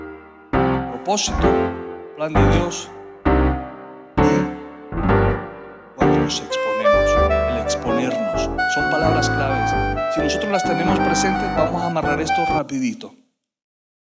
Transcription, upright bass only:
0.53 0.73 C2 medium
1.28 1.33 D2 soft
1.33 1.38 D#2 medium
1.38 1.44 E2 medium
1.45 1.64 F2 medium
2.35 2.54 G1 medium
3.26 3.45 C2 medium
4.17 4.37 D2 medium
4.92 4.96 E1 soft
4.97 5.03 F1 medium
5.03 5.08 F#1 medium
5.08 5.28 G1 medium
6.01 6.21 D2 medium
6.93 7.13 G1 soft
7.17 7.83 D2 medium
7.86 8.06 A1 soft
8.33 8.53 E1 soft
8.79 8.99 D2 soft
9.03 9.69 A1 medium
9.73 9.92 G1 soft
10.18 10.38 D2 soft
10.65 10.84 G1 soft
10.87 11.53 G1 medium
11.56 11.76 A1 soft
12.03 12.23 E1 soft
12.49 12.59 B1 soft

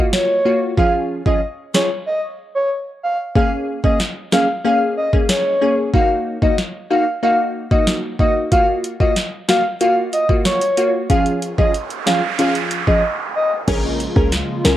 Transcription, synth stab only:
0.00 0.41 A#3 medium
0.00 0.42 F4 medium
0.00 0.42 F#4 medium
0.45 0.75 A#3 medium
0.45 0.75 F4 medium
0.45 0.75 F#4 medium
0.77 1.22 F3 loud
0.77 1.22 C#4 medium
0.77 1.22 F4 medium
0.77 1.22 G#4 loud
1.26 1.41 F3 medium
1.26 1.41 C#4 medium
1.26 1.41 F4 medium
1.26 1.41 G#4 medium
1.74 1.89 F3 medium
1.74 1.89 C#4 medium
1.74 1.89 F4 medium
1.74 1.90 G#4 medium
3.35 3.80 A#3 medium
3.35 3.80 C#4 medium
3.35 3.80 G#4 loud
3.84 3.99 A#3 medium
3.84 3.99 C#4 medium
3.84 3.99 G#4 medium
4.32 4.47 A#3 medium
4.32 4.48 C#4 medium
4.32 4.48 G#4 medium
4.65 5.09 A#3 medium
4.65 5.09 C#4 medium
4.65 5.09 G#4 loud
5.13 5.58 A#3 medium
5.13 5.58 C#4 medium
5.13 5.58 G#4 medium
5.61 5.91 A#3 medium
5.61 5.91 C#4 medium
5.61 5.91 G#4 medium
5.94 6.38 A#3 loud
5.94 6.38 D#4 medium
5.94 6.38 F#4 loud
6.42 6.57 A#3 medium
6.42 6.57 D#4 medium
6.42 6.57 F#4 medium
6.90 7.05 A#3 medium
6.90 7.06 D#4 medium
6.90 7.06 F#4 medium
7.23 7.67 A#3 medium
7.23 7.67 D#4 medium
7.23 7.67 F#4 medium
7.71 8.16 A#3 medium
7.71 8.16 D#4 medium
7.71 8.16 F#4 medium
8.19 8.49 A#3 medium
8.19 8.49 D#4 medium
8.19 8.49 F#4 medium
8.52 8.96 A#3 loud
8.52 8.96 F4 medium
8.52 8.96 F#4 loud
9.00 9.15 A#3 medium
9.00 9.15 F4 medium
9.00 9.15 F#4 medium
9.48 9.63 A#3 medium
9.48 9.64 F4 medium
9.48 9.64 F#4 medium
9.81 10.25 A#3 medium
9.81 10.25 F4 medium
9.81 10.26 F#4 medium
10.29 10.74 A#3 medium
10.29 10.74 F4 medium
10.29 10.74 F#4 medium
10.77 11.07 A#3 medium
10.77 11.07 F4 medium
10.77 11.07 F#4 medium
11.10 11.54 F3 loud
11.10 11.54 C#4 medium
11.10 11.54 F4 medium
11.10 11.55 G#4 loud
11.58 11.73 F3 medium
11.58 11.73 C#4 medium
11.58 11.73 F4 medium
11.58 11.73 G#4 medium
12.06 12.22 F3 medium
12.06 12.22 C#4 medium
12.06 12.22 F4 medium
12.06 12.22 G#4 medium
12.39 12.83 F3 medium
12.39 12.83 C#4 medium
12.39 12.84 F4 medium
12.39 12.84 G#4 loud
12.87 13.03 F3 medium
12.87 13.03 C#4 medium
12.87 13.03 F4 medium
12.87 13.04 G#4 medium
13.68 14.12 C#4 loud
13.68 14.12 G#4 medium
13.68 14.13 A#4 loud
14.16 14.31 C#4 medium
14.16 14.31 G#4 medium
14.16 14.32 A#4 medium
14.64 14.76 C#4 medium
14.64 14.76 G#4 medium
14.64 14.76 A#4 medium

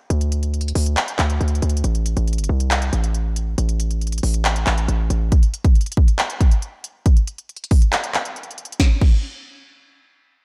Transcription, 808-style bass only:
0.10 0.73 D2 loud
0.75 0.96 D2 loud
1.19 1.40 D2 loud
1.41 1.61 D2 loud
1.62 1.83 D2 loud
1.84 2.15 A1 loud
2.17 2.40 A1 loud
2.38 2.49 G1 loud
2.49 2.91 C2 loud
2.93 3.55 A1 loud
3.58 4.21 A1 loud
4.23 4.65 A1 loud
4.67 4.88 A1 loud
4.88 5.09 A1 loud
5.10 5.31 A1 loud

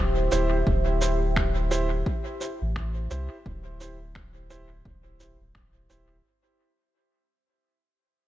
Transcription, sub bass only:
0.00 0.29 D1 medium
0.32 0.63 D1 loud
0.67 2.03 D1 loud
2.61 3.08 A1 medium
3.11 3.28 C2 medium
3.46 4.82 D1 loud
4.85 5.36 D1 medium
5.40 5.87 D1 medium
5.90 6.21 D1 loud

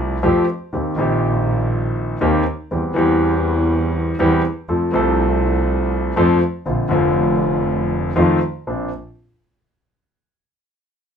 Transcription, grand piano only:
0.00 0.16 C2 medium
0.00 0.16 C3 medium
0.00 0.15 F3 medium
0.00 0.16 A3 medium
0.00 0.17 C4 medium
0.00 0.17 G4 medium
0.23 0.44 F2 medium
0.23 0.44 F3 medium
0.23 0.44 A3 medium
0.23 0.44 C4 medium
0.23 0.44 G4 medium
0.73 0.94 D#2 medium
0.73 0.94 D#3 medium
0.73 0.93 A#3 soft
0.73 0.94 C4 soft
0.73 0.94 G4 soft
0.96 2.16 A#1 medium
0.96 2.16 A#2 medium
0.96 2.15 D#3 medium
0.96 2.16 A#3 medium
0.96 2.16 C4 medium
1.00 2.17 G4 medium
2.21 2.42 D#2 medium
2.21 2.42 D#3 medium
2.21 2.42 A#3 medium
2.21 2.42 C4 medium
2.21 2.42 G4 medium
2.71 2.92 E2 medium
2.71 2.92 E3 medium
2.71 2.92 G3 soft
2.71 2.92 C4 soft
2.71 2.93 G4 medium
2.94 4.14 E2 medium
2.94 4.14 E3 medium
2.94 4.13 G3 medium
2.94 4.14 C4 medium
2.98 4.15 G4 medium
4.19 4.41 E2 medium
4.19 4.41 E3 medium
4.19 4.41 G3 medium
4.19 4.41 C4 medium
4.19 4.41 G4 medium
4.69 4.90 F2 medium
4.69 4.90 F3 medium
4.69 4.90 A3 soft
4.69 4.90 C4 soft
4.69 4.90 A4 soft
4.92 6.11 C2 medium
4.92 6.11 C3 medium
4.92 6.10 F3 medium
4.92 6.11 A3 medium
4.92 6.12 C4 medium
4.92 6.12 A4 medium
6.16 6.38 F2 medium
6.16 6.38 F3 medium
6.16 6.38 A3 medium
6.16 6.38 C4 medium
6.16 6.38 A4 medium
6.65 6.87 A#1 medium
6.65 6.87 A#2 medium
6.65 6.87 D3 soft
6.65 6.87 A#3 soft
6.65 6.87 C4 soft
6.65 6.88 F4 soft
6.89 8.10 F1 medium
6.89 8.10 F2 medium
6.89 8.09 D3 medium
6.89 8.09 A#3 medium
6.89 8.10 C4 medium
6.89 8.11 F4 medium
8.16 8.38 F2 medium
8.16 8.37 D#3 medium
8.16 8.37 F3 medium
8.16 8.37 A3 medium
8.16 8.37 C4 medium
8.16 8.37 F4 medium
8.67 8.88 A#1 medium
8.67 8.88 A#3 soft
8.67 8.88 C4 soft
8.67 8.88 D4 medium

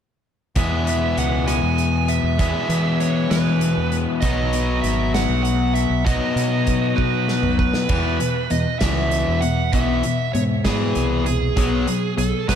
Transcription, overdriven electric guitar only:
0.56 2.37 E2 medium
0.56 2.38 B2 medium
0.56 2.38 E3 medium
0.56 2.38 G#3 medium
0.56 2.40 B3 medium
0.56 2.39 G#4 medium
2.38 4.21 E2 medium
2.38 4.21 B2 medium
2.38 4.21 E3 medium
2.38 4.21 G#3 medium
2.38 4.24 B3 medium
2.38 4.22 G#4 medium
4.22 6.04 B2 medium
4.22 6.04 F#3 medium
4.22 6.06 B3 medium
4.22 6.05 D#4 medium
4.22 6.06 F#4 medium
6.05 7.87 B2 medium
6.05 7.88 F#3 medium
6.05 7.88 B3 medium
6.05 7.88 D#4 medium
6.05 7.89 F#4 medium
7.89 8.18 E2 medium
7.89 8.18 B2 medium
7.89 8.19 E3 medium
8.20 8.48 E2 medium
8.20 8.48 B2 medium
8.51 8.78 E2 medium
8.51 8.79 B2 medium
8.81 9.40 E2 medium
8.81 9.41 B2 medium
8.81 9.41 E3 medium
9.42 9.70 E2 medium
9.42 9.70 B2 medium
9.73 10.02 E2 medium
9.73 10.02 B2 medium
9.73 10.03 E3 medium
10.04 10.32 E2 medium
10.04 10.32 B2 medium
10.35 10.62 E2 medium
10.35 10.62 B2 medium
10.65 11.25 E2 medium
10.65 11.25 B2 medium
10.65 11.25 E3 loud
11.26 11.54 E2 medium
11.26 11.54 B2 medium
11.56 11.85 B2 medium
11.56 11.86 F#3 medium
11.56 11.86 B3 medium
11.87 12.15 B2 medium
11.87 12.15 F#3 medium
12.17 12.45 B2 medium
12.17 12.45 F#3 medium
12.48 12.55 B2 medium
12.48 12.55 F#3 medium
12.48 12.55 B3 medium

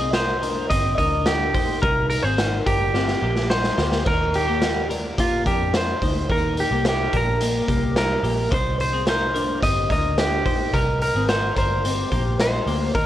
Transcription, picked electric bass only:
0.00 0.67 C2 medium
0.70 0.94 G1 medium
0.98 1.54 D2 medium
1.54 1.78 A#1 medium
1.83 2.18 C2 medium
2.24 2.60 G#1 medium
2.66 3.14 G1 medium
3.22 3.70 A#1 medium
3.78 4.02 D2 medium
4.06 5.18 D#2 medium
5.18 5.42 A#1 medium
5.46 5.93 F2 medium
6.02 6.25 D2 medium
6.30 6.65 D#2 medium
6.71 7.06 C2 medium
7.13 7.60 A#1 medium
7.68 8.15 C2 medium
8.23 8.47 A#1 medium
8.52 9.59 C2 loud
9.63 9.86 G1 medium
9.90 10.46 D2 medium
10.46 10.69 A#1 medium
10.73 11.09 C2 medium
11.15 11.50 G#1 medium
11.56 12.03 G1 medium
12.12 12.59 A#1 medium
12.67 12.91 D2 medium
12.95 13.06 D#2 medium

